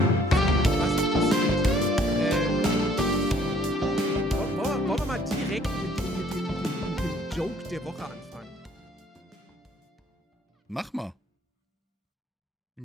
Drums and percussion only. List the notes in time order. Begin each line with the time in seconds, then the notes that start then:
0.31 floor tom
0.48 floor tom
0.65 kick, closed hi-hat
0.98 closed hi-hat
1.31 snare, closed hi-hat
1.65 kick, closed hi-hat
1.82 closed hi-hat
1.98 kick, closed hi-hat
2.31 closed hi-hat
2.64 snare, closed hi-hat
2.97 open hi-hat
3.31 kick, closed hi-hat
3.64 closed hi-hat
3.98 snare, closed hi-hat
4.31 kick, closed hi-hat
4.65 closed hi-hat
4.98 kick, closed hi-hat
5.31 snare, closed hi-hat
5.65 kick, closed hi-hat
5.98 kick, closed hi-hat
6.31 closed hi-hat
6.65 snare, closed hi-hat
6.98 kick, closed hi-hat
7.32 kick, closed hi-hat
7.65 closed hi-hat
7.98 snare, closed hi-hat
8.32 closed hi-hat
8.65 kick, closed hi-hat
8.98 closed hi-hat
9.15 closed hi-hat
9.32 snare, closed hi-hat
9.65 kick, closed hi-hat
9.82 closed hi-hat
9.98 kick, high tom
10.15 high tom
10.49 mid tom
10.65 mid tom
10.98 floor tom
11.15 floor tom